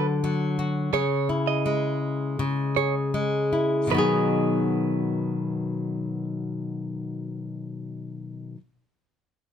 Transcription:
0.00 0.93 D3 medium
0.00 0.23 F#3 medium
0.00 0.58 F#4 medium
0.00 0.93 A4 medium
0.24 1.01 F#3 medium
0.59 1.01 F#4 medium
0.93 2.38 C#3 medium
0.93 2.76 G#4 medium
0.93 1.28 C#5 medium
1.29 3.51 E4 medium
1.47 1.99 D#5 medium
1.66 3.14 G#3 medium
2.39 3.90 C#3 medium
2.76 3.98 G#4 soft
2.76 2.94 C#5 medium
3.14 3.92 G#3 medium
3.53 3.96 E4 soft
3.87 8.55 B2 medium
3.87 8.56 D#3 medium
3.91 8.57 F#3 medium
3.91 8.58 B3 medium
3.91 6.24 B4 medium
3.96 8.59 D#4 medium
3.96 8.60 G#4 medium

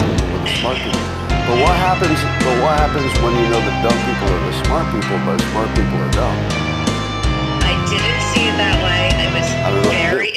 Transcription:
0.00 0.20 A1 medium
0.00 0.15 A2 medium
0.00 0.16 A2 loud
0.00 0.15 E3 medium
0.00 0.16 A3 medium
0.00 0.17 A3 medium
0.00 0.16 C4 medium
0.00 0.15 E4 medium
0.00 0.16 E4 medium
0.00 floor tom medium
0.17 0.52 F1 medium
0.17 0.52 F2 medium
0.17 0.53 C3 medium
0.17 0.53 F3 medium
0.17 2.04 F3 medium
0.17 kick loud
0.17 ride loud
0.54 0.89 C2 medium
0.54 0.88 F2 medium
0.54 0.89 C3 medium
0.54 ride medium
0.92 1.26 F1 medium
0.92 1.26 F2 medium
0.92 1.26 C3 medium
0.92 1.67 C4 medium
0.92 snare loud
0.92 ride medium
1.29 1.64 G#1 medium
1.29 1.64 F2 medium
1.29 1.64 C3 medium
1.29 1.65 F3 medium
1.29 2.40 F4 medium
1.29 1.49 F4 medium
1.29 kick medium
1.29 ride medium
1.50 1.67 C5 medium
1.65 2.00 D#2 medium
1.65 2.00 F2 medium
1.65 2.00 C3 medium
1.65 2.78 C4 medium
1.65 1.87 D5 medium
1.65 kick loud
1.65 ride medium
1.87 2.95 E5 medium
2.03 2.38 F1 medium
2.03 2.37 F2 medium
2.03 2.37 C3 medium
2.03 3.16 G#4 medium
2.03 ride medium
2.40 2.75 D#2 medium
2.40 2.75 F2 medium
2.40 2.76 C3 medium
2.40 2.76 F3 medium
2.40 3.16 F4 medium
2.40 snare loud
2.40 ride medium
2.77 3.12 F1 medium
2.77 3.12 F2 medium
2.77 3.12 C3 medium
2.77 3.90 C4 medium
2.77 kick medium
2.77 ride medium
2.98 3.34 C5 medium
3.13 3.86 C2 medium
3.13 3.50 C3 medium
3.13 5.02 C3 medium
3.13 3.50 G3 medium
3.13 3.50 C4 medium
3.13 kick loud
3.13 ride medium
3.36 3.53 G4 medium
3.53 3.86 C3 medium
3.53 3.86 G3 medium
3.53 4.26 G4 medium
3.53 ride medium
3.89 4.61 C2 medium
3.89 4.23 C3 medium
3.89 4.23 G3 medium
3.89 4.64 C4 medium
3.89 snare loud
3.89 ride medium
4.26 4.62 C3 medium
4.26 4.62 G3 medium
4.26 4.62 C4 medium
4.26 5.38 D#4 medium
4.26 kick medium
4.26 ride medium
4.64 4.99 C2 medium
4.64 4.98 C3 medium
4.64 4.98 G3 medium
4.64 5.74 C4 medium
4.64 kick loud
4.64 ride medium
5.00 5.35 C2 medium
5.00 5.35 C3 medium
5.00 5.35 G3 medium
5.00 6.13 G4 medium
5.00 ride medium
5.39 5.73 C2 medium
5.39 5.74 C3 medium
5.39 5.74 G3 medium
5.39 5.75 C4 medium
5.39 6.13 D#4 medium
5.39 snare loud
5.39 ride medium
5.76 6.10 C2 medium
5.76 6.10 C3 medium
5.76 6.10 G3 medium
5.76 6.13 C4 medium
5.76 kick medium
5.76 ride medium
6.13 6.47 G#1 medium
6.13 7.99 G#2 medium
6.13 6.48 G#2 medium
6.13 6.49 D#3 medium
6.13 6.49 G#3 medium
6.13 kick loud
6.13 ride loud
6.49 6.84 D#2 medium
6.49 6.83 G#2 medium
6.49 6.84 D#3 medium
6.49 7.95 D5 medium
6.49 ride medium
6.87 7.22 G#1 medium
6.87 7.21 G#2 medium
6.87 7.21 D#3 medium
6.87 7.60 C4 medium
6.87 snare loud
6.87 ride medium
7.23 7.59 C2 medium
7.23 7.59 G#2 medium
7.23 7.60 D#3 loud
7.23 7.60 G#3 loud
7.23 kick medium
7.23 ride medium
7.61 7.96 F2 medium
7.61 7.95 G#2 medium
7.61 7.95 D#3 medium
7.61 8.72 C4 medium
7.61 kick loud
7.61 ride medium
7.98 8.33 G#1 medium
7.98 8.32 G#2 medium
7.98 8.32 D#3 medium
7.98 10.13 G#4 medium
7.98 8.36 C5 medium
7.98 ride medium
8.35 8.70 F2 medium
8.35 8.70 G#2 medium
8.35 8.71 D#3 medium
8.35 8.71 G#3 medium
8.35 8.73 G#4 medium
8.35 snare loud
8.35 ride medium
8.72 9.07 G#1 medium
8.72 9.06 G#2 medium
8.72 9.07 D#3 medium
8.72 9.10 C4 medium
8.72 10.13 E4 medium
8.72 kick medium
8.72 ride medium
9.10 9.81 E1 medium
9.10 9.45 E2 medium
9.10 10.13 E2 medium
9.10 9.45 B2 medium
9.10 9.46 E3 medium
9.10 kick loud
9.10 ride medium
9.47 9.81 E2 medium
9.47 9.81 B2 medium
9.47 ride medium
9.84 10.13 E1 medium
9.84 10.13 E2 medium
9.84 10.13 B2 medium
9.84 10.13 G#3 medium
9.84 snare loud
9.84 ride medium

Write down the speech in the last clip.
people were the smart people. But what happens but what happens when you know the dumb people are the smart people but smart people are dumb? I didn't see it that way. It was very